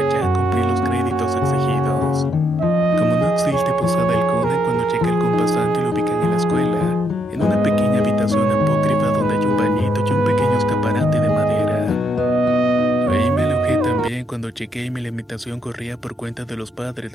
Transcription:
Already playing: steel-string acoustic guitar F#2 C#3 F#3 A#3 C#4 A#4, trumpet G#4
0.22 steel-string acoustic guitar F#2, trumpet F#4
0.52 steel-string acoustic guitar A#3
0.83 steel-string acoustic guitar C#4
1.11 steel-string acoustic guitar C#4, trumpet F#4
1.41 steel-string acoustic guitar C#3
1.73 steel-string acoustic guitar C#4
2.01 steel-string acoustic guitar C#3
2.33 steel-string acoustic guitar D#3
2.62 steel-string acoustic guitar F3, trumpet D#5
2.92 steel-string acoustic guitar D#4
3.21 steel-string acoustic guitar G#4
3.52 steel-string acoustic guitar G#4, trumpet C#5
3.82 steel-string acoustic guitar F3, trumpet C#5
4.13 steel-string acoustic guitar G#4
4.42 steel-string acoustic guitar G#4, trumpet A#4
4.74 steel-string acoustic guitar G#4
5.01 steel-string acoustic guitar F3, trumpet G#4
5.33 steel-string acoustic guitar D#4
5.61 steel-string acoustic guitar D#4
5.92 steel-string acoustic guitar D#4, trumpet G#4
6.22 steel-string acoustic guitar F3
6.51 steel-string acoustic guitar D#4
6.81 steel-string acoustic guitar F3
7.10 steel-string acoustic guitar F#3
7.40 steel-string acoustic guitar G#2 G#3 B3 D#4 G#4, trumpet D#5
7.70 steel-string acoustic guitar B3
7.99 steel-string acoustic guitar G#4
8.30 steel-string acoustic guitar D#4, trumpet C#5
8.60 steel-string acoustic guitar D#3
8.90 steel-string acoustic guitar G#4
9.20 steel-string acoustic guitar D#4, trumpet B4
9.50 steel-string acoustic guitar G#4
9.79 steel-string acoustic guitar G#2, trumpet B4
10.11 steel-string acoustic guitar B3
10.39 steel-string acoustic guitar G#4
10.70 steel-string acoustic guitar D#4
11.00 steel-string acoustic guitar D#3, trumpet D#5
11.29 steel-string acoustic guitar G#4
11.59 steel-string acoustic guitar D#4
11.87 steel-string acoustic guitar B2 F#3 B3 D#4 F#4
12.17 steel-string acoustic guitar B3, trumpet D#5
12.47 steel-string acoustic guitar F#4
12.78 steel-string acoustic guitar D#4
13.07 steel-string acoustic guitar F#2, trumpet C#5
13.37 steel-string acoustic guitar F#4, trumpet D#5
13.69 steel-string acoustic guitar D#4
13.82 trumpet B4
13.98 steel-string acoustic guitar F#4, trumpet A#4

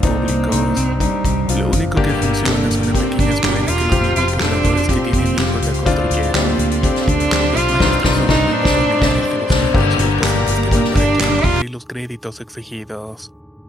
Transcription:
0.03 fingered electric bass C2, grand piano G2 C4 D4 D#4, cello A#3, kick, closed hi-hat
0.28 fingered electric bass C2, closed hi-hat
0.51 fingered electric bass C2, grand piano C4 D4 D#4, closed hi-hat
0.76 fingered electric bass C2, cello C4, closed hi-hat
0.99 cello G3, grand piano C4 D4 D#4, kick, closed hi-hat
1.25 fingered electric bass C2, kick, closed hi-hat
1.48 fingered electric bass C2, grand piano C4 D4 F4, closed hi-hat
1.73 fingered electric bass F#1, kick, closed hi-hat
1.96 fingered electric bass G1, grand piano G2 D3 A#3 D4 G4, string section A#3 G4 D5 G5, kick, crash
2.09 closed hi-hat
2.21 fingered electric bass G1, closed hi-hat
2.34 closed hi-hat
2.45 fingered electric bass G1, grand piano A#3 D4 A4, cello A#3, snare, clap
2.70 fingered electric bass G1, closed hi-hat
2.83 closed hi-hat
2.94 grand piano A#3 D4 G4, cello C4, kick, closed hi-hat
3.19 fingered electric bass G1, cello D4, kick, closed hi-hat
3.31 closed hi-hat
3.43 fingered electric bass G1, grand piano A#3 D4 G4, snare, clap
3.56 closed hi-hat
3.68 fingered electric bass E1, cello F4, closed hi-hat
3.79 closed hi-hat
3.91 fingered electric bass F1, grand piano C3 C4 F4 G4, string section C5 F5 C6, kick, closed hi-hat
4.03 closed hi-hat
4.16 fingered electric bass F1, cello F4, closed hi-hat
4.28 closed hi-hat
4.40 fingered electric bass F1, grand piano C4 F4 A4, cello D4, snare, clap
4.53 closed hi-hat
4.64 fingered electric bass F1, kick, closed hi-hat
4.77 closed hi-hat
4.89 grand piano C4 F4 G4, cello C4, kick, closed hi-hat
5.13 fingered electric bass F1, cello C4, kick, closed hi-hat
5.25 closed hi-hat
5.37 fingered electric bass F1, grand piano C4 F4 G4, snare, clap
5.62 fingered electric bass C#2, closed hi-hat
5.74 closed hi-hat
5.85 fingered electric bass D2, grand piano A2 C4 D4 F4, string section A4 D5 C6, kick, closed hi-hat
6.10 fingered electric bass D2, closed hi-hat
6.23 closed hi-hat
6.34 fingered electric bass D2, cello A#3, grand piano C4 D4 G4, snare, clap
6.58 fingered electric bass D2, closed hi-hat
6.71 closed hi-hat
6.82 grand piano C4 D4 G4, cello C4, kick, closed hi-hat
6.96 snare, closed hi-hat
7.08 fingered electric bass D2, cello D4, kick, closed hi-hat
7.20 closed hi-hat
7.31 fingered electric bass D2, grand piano C4 D4 G4, snare, clap
7.56 fingered electric bass B1, cello F4, closed hi-hat
7.68 closed hi-hat
7.80 fingered electric bass C2, grand piano G2 C4 D4 D#4, string section G4 C5 D5, kick, snare, crash
8.04 fingered electric bass C2, grand piano G2 C4 D4 D#4, kick, snare
8.28 fingered electric bass C2, grand piano C4 D4 D#4, cello D#4, kick, snare
8.53 cello D4
8.64 fingered electric bass C2, grand piano C4 D4, kick, snare
9.01 fingered electric bass C2, grand piano C4 D4, kick, snare
9.49 fingered electric bass C2, grand piano C4 D4, kick, snare, crash
9.73 fingered electric bass G1, grand piano G2 D3 A#3 D4 G4, string section G4 A#4 D5 A#5, kick, crash
9.98 fingered electric bass G1, closed hi-hat
10.21 fingered electric bass G1, grand piano A#3 D4 G4, snare, clap, closed hi-hat
10.47 fingered electric bass G1, closed hi-hat
10.57 cello A#3
10.71 grand piano A#3 D4 G4, cello A#3, kick, closed hi-hat
10.84 snare
10.96 fingered electric bass G1, cello D4, kick, closed hi-hat
11.19 fingered electric bass G1, grand piano A#3 D4 G4, snare, clap, closed hi-hat
11.44 fingered electric bass E1, cello F4, kick, open hi-hat

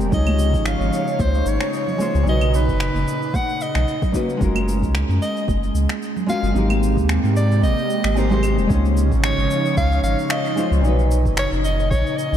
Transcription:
Already playing: analog synth pad C3 G4, nylon-string guitar A#4
0.00 sub bass D#1, cabasa
0.09 sub bass C#2, analog synth pad F3 D#4 C#5, nylon-string guitar G#3 C#4 D#4, kick, low conga, cabasa
0.13 analog synth pad C#3, nylon-string guitar F4 C#5, soprano saxophone D#5
0.27 high conga, cabasa, claves
0.39 cabasa
0.54 sub bass G#1, kick, cabasa
0.66 soprano saxophone F5, finger snap, cabasa
0.80 sub bass G#1, high conga, cabasa
0.93 cabasa
1.08 cabasa
1.19 sub bass C#2, soprano saxophone C5, kick, high conga, cabasa
1.34 cabasa
1.46 sub bass G#1, soprano saxophone C#5, cabasa
1.61 finger snap, high conga, cabasa
1.73 cabasa
1.87 low conga, cabasa
1.98 nylon-string guitar G#3 C#4 D#4 F4 C5, high conga, cabasa
2.15 sub bass C#2, cabasa
2.23 sub bass B1, nylon-string guitar A#2 D#4, low conga
2.27 nylon-string guitar F#4 B4, soprano saxophone D#5, cabasa
2.41 high conga, cabasa, claves
2.54 soprano saxophone B4, cabasa
2.68 sub bass F#1, kick, cabasa
2.80 finger snap, cabasa
2.95 sub bass F#1, high conga, cabasa
3.08 cabasa
3.22 cabasa
3.34 soprano saxophone F#5, kick, high conga, cabasa
3.49 cabasa
3.61 soprano saxophone D#5, cabasa
3.75 sub bass B1, finger snap, high conga, cabasa
3.88 cabasa
4.02 kick, low conga, cabasa
4.12 nylon-string guitar A#3 C#4 D#4 F#4 B4, kick, high conga, cabasa
4.29 cabasa
4.37 nylon-string guitar G#3 C#4 F4, low conga
4.41 sub bass F#1, analog synth pad G#3, nylon-string guitar F#4 A#4, kick, cabasa
4.55 high conga, cabasa, claves
4.68 cabasa
4.82 sub bass C#2, kick, cabasa
4.95 finger snap, cabasa
5.09 sub bass F#2, high conga, cabasa
5.22 soprano saxophone D#5, cabasa
5.37 cabasa
5.48 sub bass F#1, kick, high conga, cabasa
5.63 cabasa
5.74 sub bass C#2, cabasa
5.89 finger snap, high conga, cabasa
6.02 cabasa
6.17 low conga, cabasa
6.26 nylon-string guitar G#3 C#4 F4 F#4 A#4, soprano saxophone F5, high conga, cabasa
6.43 sub bass F#1, cabasa
6.52 sub bass G#1, analog synth pad C3 A#3 G4, nylon-string guitar G#3 C4 D#4, low conga
6.56 nylon-string guitar G4 A#4, cabasa
6.70 high conga, cabasa, claves
6.83 cabasa
6.97 sub bass D#2, kick, cabasa
7.09 finger snap, cabasa
7.23 sub bass G#2, high conga, cabasa
7.36 soprano saxophone D5, cabasa
7.52 cabasa
7.62 sub bass G#1, soprano saxophone D#5, high conga, cabasa
7.78 cabasa
7.90 cabasa
8.04 sub bass G#1, finger snap, high conga, cabasa
8.15 nylon-string guitar G#3 C4 D#4 G4 A#4, soprano saxophone C5, cabasa
8.30 nylon-string guitar G#3 C4 D#4 G4 C5, low conga, cabasa
8.42 high conga, cabasa, claves
8.57 sub bass D#1, cabasa
8.67 sub bass C#2, analog synth pad F3 D#4 C#5, nylon-string guitar G#3 C#4 D#4, kick, cabasa
8.71 analog synth pad C#3, nylon-string guitar F4 C#5
8.85 cabasa
8.97 cabasa
9.11 sub bass G#1, kick, cabasa
9.24 soprano saxophone C#5, finger snap, cabasa
9.38 sub bass G#1, cabasa
9.51 cabasa
9.65 cabasa
9.77 sub bass C#2, soprano saxophone F5, kick, cabasa
9.92 cabasa
10.03 sub bass G#1, soprano saxophone F5, cabasa
10.19 cabasa
10.30 soprano saxophone D#5, finger snap, cabasa
10.46 cabasa
10.56 nylon-string guitar G#3 C#4 D#4 F4 C5, cabasa
10.71 sub bass C#2, cabasa
10.81 sub bass B1, nylon-string guitar A#2 C#4 D#4, analog synth pad C#3 D#4, cabasa
10.86 nylon-string guitar F#4 B4
10.99 cabasa
11.11 cabasa
11.25 sub bass F#1, kick, cabasa
11.37 soprano saxophone C#5, finger snap, cabasa
11.52 sub bass F#1, cabasa
11.65 soprano saxophone D#5, cabasa
11.80 cabasa
11.90 sub bass B1, soprano saxophone C#5, kick, cabasa
12.07 cabasa
12.17 soprano saxophone D#5, cabasa
12.32 sub bass B1, cabasa

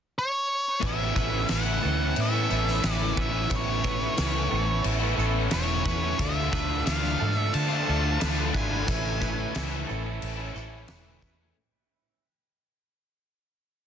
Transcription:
0.19 lead electric guitar C#5
0.80 fingered electric bass A1, overdriven electric guitar A2 E3 A3 C#4 E4, clean electric guitar B3, kick, tambourine, crash
0.87 lead electric guitar E5
1.15 fingered electric bass A1, overdriven electric guitar A2 E3 A3 C#4 E4, clean electric guitar B3 B4, kick, tambourine
1.32 clean electric guitar B3 C#4 E4
1.48 fingered electric bass A1, overdriven electric guitar A2 E3 A3 C#4 E4, clean electric guitar B3, snare, tambourine, crash
1.52 lead electric guitar F#5
1.64 overdriven electric guitar A3 C#4 E4, clean electric guitar B3
1.81 fingered electric bass D2, overdriven electric guitar A2 E3 A3, clean electric guitar E3 B3 C#4 E4 A4, muted overdriven electric guitar stroke, tambourine
1.85 overdriven electric guitar C#4 E4
1.99 clean electric guitar B3 C#4 E4
2.15 overdriven electric guitar A2 E3 A3 C#4 E4, fingered electric bass A2, crash
2.22 lead electric guitar E5
2.32 overdriven electric guitar A3 C#4 E4, clean electric guitar B3
2.48 fingered electric bass A1, overdriven electric guitar A2 E3 A3 C#4 E4, clean electric guitar B3 A4, tambourine
2.68 snare
2.82 fingered electric bass A1, overdriven electric guitar A2 E3 A3 C#4 E4, clean electric guitar B3 B4, snare, tambourine, crash
2.93 lead electric guitar D5
2.98 overdriven electric guitar A3 C#4 E4
3.16 fingered electric bass A1, overdriven electric guitar A2 E3 A3 C#4 E4, clean electric guitar B3 B4, kick
3.21 lead electric guitar E5
3.32 overdriven electric guitar A3 C#4 E4, clean electric guitar B3
3.49 fingered electric bass A1, overdriven electric guitar A2 E3 A3 C#4 E4, clean electric guitar B3, kick, tambourine, crash
3.56 lead electric guitar C#5
3.84 overdriven electric guitar A2 E3 A3 C#4 E4, clean electric guitar B3 B4, kick, tambourine
3.99 clean electric guitar B3 C#4 E4
4.16 fingered electric bass C#2, overdriven electric guitar A2 E3 A3 C#4 E4, clean electric guitar B3, snare, tambourine, crash
4.33 overdriven electric guitar A3 C#4 E4, clean electric guitar B3
4.50 fingered electric bass A1, overdriven electric guitar A2 E3 A3, clean electric guitar E3 B3 C#4 E4 A4, muted overdriven electric guitar stroke, tambourine
4.54 overdriven electric guitar C#4 E4
4.66 clean electric guitar B3 C#4 E4
4.84 fingered electric bass A1, overdriven electric guitar A2 E3 A3 C#4 E4, crash
5.00 overdriven electric guitar A3 C#4 E4, clean electric guitar B3
5.17 fingered electric bass A1, overdriven electric guitar A2 E3 A3 C#4 E4, clean electric guitar B3 A4, tambourine
5.51 fingered electric bass E1, overdriven electric guitar A2 E3 A3 C#4 E4, clean electric guitar B3 B4, lead electric guitar C#5, snare, tambourine, crash
5.69 overdriven electric guitar A3 C#4 E4
5.85 fingered electric bass E2, overdriven electric guitar A2 E3 A3 C#4 E4, clean electric guitar B3 B4, kick, tambourine
6.01 overdriven electric guitar A3 C#4 E4, clean electric guitar B3
6.17 fingered electric bass D2, overdriven electric guitar D3 A3 D4, clean electric guitar F3, lead electric guitar E5, kick, tambourine, crash
6.22 overdriven electric guitar F4
6.51 fingered electric bass D2, overdriven electric guitar D3 A3, clean electric guitar F3 B4, kick
6.55 overdriven electric guitar D4 F4, tambourine
6.69 clean electric guitar A3 D4
6.85 fingered electric bass D2, overdriven electric guitar D3 A3 D4, clean electric guitar F3, lead electric guitar F5, snare, tambourine, crash
6.90 overdriven electric guitar F4
7.02 clean electric guitar A3 D4, overdriven electric guitar F4, snare
7.06 overdriven electric guitar A3 D4
7.18 fingered electric bass G#2, overdriven electric guitar D3 A3 D4, clean electric guitar F3 A3 D4 A4, tambourine
7.22 overdriven electric guitar F4, muted overdriven electric guitar stroke
7.35 clean electric guitar A3 D4, lead electric guitar E5
7.53 overdriven electric guitar D3 A3 D4 F4, fingered electric bass D3, lead electric guitar A5, crash
7.68 overdriven electric guitar A3 D4 F4
7.85 fingered electric bass D2, overdriven electric guitar D3 A3, clean electric guitar F3 A4
7.89 overdriven electric guitar D4 F4
8.19 fingered electric bass D2, overdriven electric guitar D3 A3 D4 F4, clean electric guitar F3 A3 B4, snare, tambourine, crash
8.37 overdriven electric guitar A3 D4 F4
8.52 fingered electric bass G#1, overdriven electric guitar D3 A3 D4, clean electric guitar F3 E4 B4, lead electric guitar G#5, kick, tambourine
8.57 overdriven electric guitar F4
8.69 overdriven electric guitar A3 D4 F4, clean electric guitar E4
8.87 fingered electric bass A1, overdriven electric guitar A2 E3 A3 C#4 E4, clean electric guitar C#4, kick, tambourine, crash
9.20 overdriven electric guitar A2 E3 A3 C#4 E4, clean electric guitar B4, kick, tambourine
9.37 clean electric guitar C#4 E4
9.54 fingered electric bass C#2, overdriven electric guitar A2 E3 A3 C#4 E4, snare, tambourine, crash
9.70 overdriven electric guitar A3 C#4 E4
9.87 fingered electric bass A1, overdriven electric guitar A2 E3 A3 C#4 E4, clean electric guitar E3 C#4 E4 A4, muted overdriven electric guitar stroke, tambourine
10.04 clean electric guitar C#4 E4
10.22 fingered electric bass A1, overdriven electric guitar A2 E3 A3 C#4 E4, crash
10.37 overdriven electric guitar A3 C#4 E4
10.54 fingered electric bass A1, overdriven electric guitar A2 E3 A3 C#4, clean electric guitar A4, tambourine
10.58 overdriven electric guitar E4
10.88 overdriven electric guitar A2 E3 A3 C#4 E4, clean electric guitar B4, snare, tambourine, crash
11.05 overdriven electric guitar A3 C#4 E4
11.21 fingered electric bass E2, overdriven electric guitar A2 E3 A3 C#4 E4, clean electric guitar G#3 B4, kick, tambourine
11.39 clean electric guitar G#3, overdriven electric guitar A3 C#4 E4

